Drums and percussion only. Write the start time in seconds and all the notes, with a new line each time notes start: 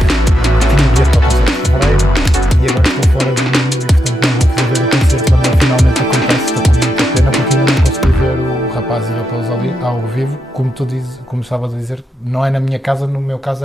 0.01 kick
0.10 snare, closed hi-hat
0.27 kick, closed hi-hat, cabasa
0.44 snare, closed hi-hat, cabasa
0.62 snare, closed hi-hat, cabasa
0.70 snare
0.79 snare, closed hi-hat
0.96 closed hi-hat, cabasa
1.05 cabasa
1.13 kick, closed hi-hat
1.30 closed hi-hat, cabasa
1.48 snare, closed hi-hat
1.65 kick, closed hi-hat, cabasa
1.82 snare, closed hi-hat, cabasa
1.99 closed hi-hat, cabasa
2.17 snare, closed hi-hat
2.25 kick, snare
2.34 closed hi-hat, cabasa
2.43 cabasa
2.51 kick, closed hi-hat
2.68 snare, closed hi-hat, cabasa
2.77 kick
2.86 snare, closed hi-hat
3.03 kick, closed hi-hat, cabasa
3.20 snare, closed hi-hat, cabasa
3.37 snare, closed hi-hat, cabasa
3.46 snare
3.55 snare, closed hi-hat
3.72 closed hi-hat, cabasa
3.81 cabasa
3.89 kick, closed hi-hat
4.06 closed hi-hat, cabasa
4.24 snare, closed hi-hat
4.41 kick, closed hi-hat, cabasa
4.58 snare, closed hi-hat, cabasa
4.75 closed hi-hat, cabasa
4.93 snare, closed hi-hat
5.01 kick, snare
5.10 closed hi-hat, cabasa
5.18 cabasa
5.27 kick, closed hi-hat
5.44 snare, closed hi-hat, cabasa
5.53 kick
5.62 snare, closed hi-hat
5.79 kick, closed hi-hat, cabasa
5.96 snare, closed hi-hat, cabasa
6.13 snare, closed hi-hat, cabasa
6.22 snare
6.30 snare, closed hi-hat
6.48 closed hi-hat, cabasa
6.56 cabasa
6.65 kick, closed hi-hat
6.74 cabasa
6.82 snare, closed hi-hat, cabasa
6.99 snare, closed hi-hat
7.17 kick, closed hi-hat, cabasa
7.34 snare, closed hi-hat, cabasa
7.51 closed hi-hat, cabasa
7.68 snare, closed hi-hat
7.77 kick, snare
7.86 closed hi-hat, cabasa
7.94 cabasa
8.03 kick, floor tom